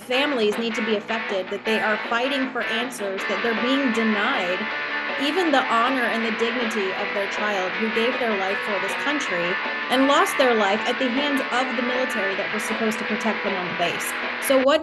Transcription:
Already playing: A#1 E2 B2
0.12 B1 B2 F#3 B3, kick, open hi-hat
0.32 B1 B2 F#3, open hi-hat
0.43 kick
0.52 B1 B2 F#3, snare, open hi-hat
0.70 B2 F#3 B3, open hi-hat
0.90 B1 B2 F#3, kick, open hi-hat
1.08 B1 B2 F#3 B3, kick, open hi-hat
1.27 B1 B2 F#3, snare, open hi-hat
1.47 B1 B2 F#3, kick, open hi-hat
1.65 A1 A2 E3 A3, kick, open hi-hat
1.84 A1 A2 E3 A3, open hi-hat
1.96 kick
2.04 A1 A2 E3, snare, open hi-hat
2.23 A1 A2 E3 A3, open hi-hat
2.42 A1 A2 E3, kick, open hi-hat
2.60 A1 A2 E3 A3, kick, open hi-hat
2.79 A1 A2 E3, snare, open hi-hat
2.97 A1 A2 E3, snare
3.17 D2 D3 A3 D4, kick, crash
3.36 D2 D3 A3 D4, crash
3.55 D2 D3 A3 D4, snare, crash
3.74 D2 D3 A3 D4, kick, crash
3.93 D2 D3 A3 D4, kick, crash
4.12 D2 D3 A3 D4, crash
4.32 D2 D3 A3 D4, snare, crash
4.51 D2 D3 A3 D4, kick, crash
4.69 D2 D3 A3 D4, kick, crash
4.89 D2 D3 A3 D4, crash
5.07 D2 D3 A3 D4, snare, crash
5.26 D2 D3 A3 D4, kick, crash
5.45 D2 D3 A3 D4, kick, crash
5.64 D2 D3 A3 D4, crash
5.82 D2 D3 A3 D4, crash
5.86 snare
6.01 D2 D3 A3 D4, kick, crash
6.20 E1 E2 B2 E3, kick, crash
6.39 E1 E2 B2 E3, crash
6.59 E1 E2 B2 E3, snare, crash
6.77 E1 E2 B2 E3, kick, crash
6.96 E1 E2 B2 E3, kick, crash
7.15 E1 E2 B2 E3, crash
7.35 E1 E2 B2 E3, snare, crash
7.54 A1 E2 B2 E3, kick, crash
7.72 B1 B2 F#3 B3, kick, crash
7.92 B1 B2 F#3 B3, crash
8.11 B1 B2 F#3 B3, snare, crash
8.30 B1 B2 F#3 B3, kick, crash
8.49 B1 B2 F#3 B3, kick, crash
8.66 B1 B2 F#3 B3
8.70 crash
8.87 B1 B2 F#3 B3, snare, crash
9.06 B1 B2 F#3 B3, kick, crash
9.25 D2 D3 A3 D4, kick, crash
9.44 D2 D3 A3 D4, crash
9.63 D2 D3 A3 D4, snare, crash
9.82 D2 D3 A3 D4, kick, crash
10.01 D2 D3 A3 D4, kick, crash
10.20 D2 D3 A3 D4, crash
10.39 D2 D3 A3 D4, snare, crash
10.58 D2 D3 A3 D4, kick, crash
10.78 D2 D3 A3 D4, kick, crash
10.97 D2 D3 A3 D4, crash
11.16 D2 D3 A3 D4, snare, crash
11.36 D2 D3 A3 D4, kick, crash
11.54 D2 D3 A3 D4, kick, crash
11.72 D2 D3 A3 D4, crash
11.92 D2 D3 A3 D4, snare, crash
12.10 D2 D3 A3 D4, kick
12.14 crash
12.29 E1 E2 B2 E3, kick, crash
12.49 E1 E2 B2 E3, crash
12.68 E1 E2 B2 E3, snare, crash
12.87 E1 E2 B2 E3, kick, crash
13.05 E1 E2 B2 E3, kick, crash
13.25 E1 E2 B2 E3, crash
13.44 E1 E2 B2 E3, snare, crash
13.64 E1 E2 B2 E3, kick, crash
13.82 E1 E2 B2 E3, kick, crash
14.01 E1 E2 B2 E3, crash
14.20 E1 E2 B2 E3, snare, crash
14.40 E1 E2 B2 E3, kick, crash
14.59 E1 E2 B2 E3, kick, snare

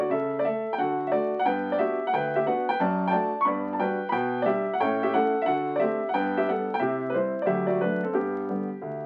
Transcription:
0.00 F#4
0.10 C#3 A4 E5
0.39 D5
0.44 A3 A4 E5
0.73 G5
0.78 D3 F#4 A4 F#5
1.07 E5
1.11 A3 D4 F#4 D5
1.39 F#5
1.45 G2 B3 B4 G5
1.72 D5
1.78 B3 D4 F#4 G4 E5
2.07 F#5
2.13 D2 B4 G5
2.36 G4 E5
2.46 B3 D4 F#4 B4 F#5
2.69 B4 G5
2.80 F#2 D5 A5
3.08 A3 D4 G5 A5
3.12 F#4 D5
3.41 C#6
3.45 G2 B3 D5 B5
3.73 A5
3.79 G3 D4 F#4 B4 G5
4.09 B2 B4 G5 B5
4.42 G3 D4 D5 E5
4.47 G4
4.74 F#5
4.80 A2 C#4 C#5 G5
5.03 G4 E5
5.13 A3 C#4 E4 A4 F#5
5.42 D3 E5
5.46 F#4 A4 F#5
5.76 A3 C4 D5 E5
5.80 D4 G4
6.09 F#5
6.14 G2 B3 B4 G5
6.37 G4 E5
6.48 G3 B3 D4 A4 F#5
6.74 G5
6.79 C3 E4 G4 E5
7.10 G3 B4
7.14 C4 E4 C5
7.42 D2 D5
7.46 F#3 G4 E5
7.67 F#4 D5
7.80 D3 F#3 A3 D4 B4
8.03 C4 A4
8.13 G2 B3 G4
8.49 D3 G3 B3
8.82 D2

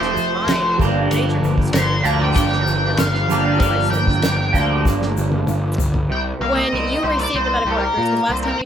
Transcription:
Already playing: F1 F3 A3 C4 G4 C5
0.02 snare
0.17 F1, shaker
0.47 F1, snare, ride bell, shaker
0.78 G1 G2 D3 F3 A#3 D4, kick, shaker
0.82 G4
1.11 G1, ride bell, shaker
1.42 G1, shaker
1.58 kick
1.73 G1 C6, snare, ride bell, shaker
2.04 D2 D3 F3 A#3 D4 G4 A#5, shaker
2.08 G2
2.21 G5
2.35 G1 G5, kick, ride bell, shaker
2.52 snare
2.66 G1, shaker
2.97 G1 F5, snare, ride bell, shaker
3.14 snare
3.29 G1 G2 D3 F3 A#3 D4, shaker
3.33 G4
3.59 G1 F5, kick, ride bell, shaker
3.90 G1 G5, shaker
4.07 kick, snare
4.22 G1, snare, ride bell, shaker
4.53 D2 G2 D3 F3 A#3 D4 G4, kick, shaker
4.85 G1, kick, snare, shaker
5.02 snare
5.16 G1, shaker
5.32 high tom
5.46 G1, mid tom, shaker
5.78 G1, floor tom, shaker
5.94 floor tom
6.10 C2 C3 G5
6.41 C2 A#3 F5
6.55 D#5
6.72 C2 C4
7.04 C2 G4 C5
7.20 D5
7.34 C2 C4 C5
7.65 C2 G4 A#4
7.97 A#2 A#3
8.29 C2 C4 C5
8.43 A#4

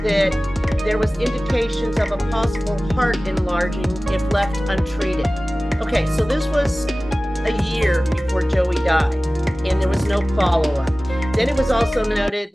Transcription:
Already playing: D#1 D#3 F#3 G#3 C#4 D#4 F4 A#4 D#5
0.09 closed hi-hat, high tom
0.17 closed hi-hat, high tom
0.21 D#4, high tom
0.31 F#1 D#4 C#5, closed hi-hat
0.44 F4, closed hi-hat
0.56 A#4, kick, closed hi-hat
0.64 D#5, kick, closed hi-hat, percussion blips
0.72 kick
0.78 D#4 D#5, closed hi-hat
0.91 D#4, closed hi-hat
1.03 D#3, kick
1.15 F4, closed hi-hat
1.25 C#5, snare, closed hi-hat
1.38 D#4, closed hi-hat
1.48 D#4 A#4, kick, closed hi-hat
1.61 A#4, closed hi-hat
1.73 closed hi-hat
1.85 D#4, closed hi-hat
1.93 closed hi-hat
1.97 D#4, kick, closed hi-hat, percussion blips
1.99 closed hi-hat, percussion blips
2.01 percussion blips
2.04 percussion blips
2.06 F4, closed hi-hat, percussion blips
2.19 F#1 G#4 A#4, closed hi-hat
2.32 D#5, closed hi-hat
2.43 D#4, kick, closed hi-hat
2.55 D#4, percussion blips
2.61 closed hi-hat
2.67 D#3, closed hi-hat
2.78 F4, closed hi-hat
2.90 kick, high tom
3.02 D#4, closed hi-hat, high tom
3.14 D#4, snare
3.25 A#4, closed hi-hat
3.37 kick, closed hi-hat
3.49 D#4, closed hi-hat
3.61 D#5, closed hi-hat
3.72 A#3, closed hi-hat
3.84 D#5, kick, closed hi-hat, high tom
3.87 closed hi-hat, high tom
3.90 high tom
3.93 A#3, closed hi-hat, high tom
4.02 closed hi-hat
4.06 G#1 D#4 C#5, closed hi-hat
4.19 D#4, closed hi-hat, cabasa
4.31 D#3, kick, closed hi-hat
4.43 F4, closed hi-hat, cabasa, percussion blips
4.53 B4, closed hi-hat
4.66 D#4, closed hi-hat
4.78 D#4, kick
4.90 A#4, closed hi-hat
5.00 C#5, snare, closed hi-hat
5.13 B3 D#4, closed hi-hat
5.23 F5, kick, closed hi-hat
5.37 F4, closed hi-hat
5.48 A#4, closed hi-hat
5.60 D#5, closed hi-hat
5.72 D#4, kick, closed hi-hat, percussion blips
5.83 D#4, closed hi-hat
5.94 G#1 D#3 D#5, closed hi-hat
6.07 F4, closed hi-hat, cabasa
6.18 kick, closed hi-hat
6.30 D#4, closed hi-hat, cabasa, percussion blips
6.40 D#4 C#5, closed hi-hat
6.54 A#4, closed hi-hat
6.65 kick, high tom
6.77 D#4
6.87 D#4 D#5, snare, closed hi-hat
7.00 F4, closed hi-hat
7.11 A#4 G#5, kick, closed hi-hat
7.24 D#5, closed hi-hat
7.36 D#4, closed hi-hat
7.47 D#4, closed hi-hat, percussion blips
7.59 D#3, kick, closed hi-hat, high tom, cabasa
7.67 closed hi-hat
7.71 F4, closed hi-hat
7.75 closed hi-hat
7.81 C2 G3 C5, closed hi-hat
7.94 D#4, closed hi-hat, cabasa
8.05 C4 D#4, closed hi-hat
8.12 kick
8.18 A#4, closed hi-hat, cabasa, percussion blips
8.28 A#4, closed hi-hat
8.41 D#4 F4, closed hi-hat
8.53 kick
8.65 F4, closed hi-hat
8.72 A#4, snare, closed hi-hat
8.76 A#4, closed hi-hat
8.80 closed hi-hat
8.88 D#5, closed hi-hat
9.00 D#4, kick, closed hi-hat
9.10 D#4 A#5, closed hi-hat
9.23 D#3, closed hi-hat
9.35 F4, closed hi-hat
9.39 closed hi-hat
9.43 kick, closed hi-hat
9.47 closed hi-hat, percussion blips
9.51 closed hi-hat
9.55 D#4, closed hi-hat
9.58 closed hi-hat
9.70 C2 D#4, closed hi-hat
9.82 A#4, closed hi-hat, cabasa
9.94 kick, closed hi-hat
9.97 kick
9.99 kick
10.02 D#4, kick, closed hi-hat, cabasa, percussion blips
10.09 closed hi-hat
10.13 closed hi-hat, percussion blips
10.17 D#4, closed hi-hat
10.21 closed hi-hat, percussion blips
10.25 closed hi-hat
10.29 F4, closed hi-hat
10.40 A#4, closed hi-hat, high tom, percussion blips
10.46 kick
10.52 D#5, closed hi-hat
10.64 D#4, snare, closed hi-hat
10.75 D#4, closed hi-hat
10.87 D#4, kick, closed hi-hat
10.99 C4, closed hi-hat
11.05 closed hi-hat
11.09 C5
11.22 F4, closed hi-hat, percussion blips
11.34 D#4, kick, closed hi-hat, cabasa
11.40 high tom
11.46 D#4, closed hi-hat
11.49 closed hi-hat
11.52 closed hi-hat
11.55 G#3 C#5, closed hi-hat
11.58 D#1 D#4, closed hi-hat
11.63 closed hi-hat
11.66 closed hi-hat
11.69 A#4, closed hi-hat, cabasa
11.80 C#4 D#5, kick, closed hi-hat
11.93 D#4, closed hi-hat, cabasa, percussion blips
12.04 D#4, closed hi-hat
12.16 F4, closed hi-hat
12.27 D#5

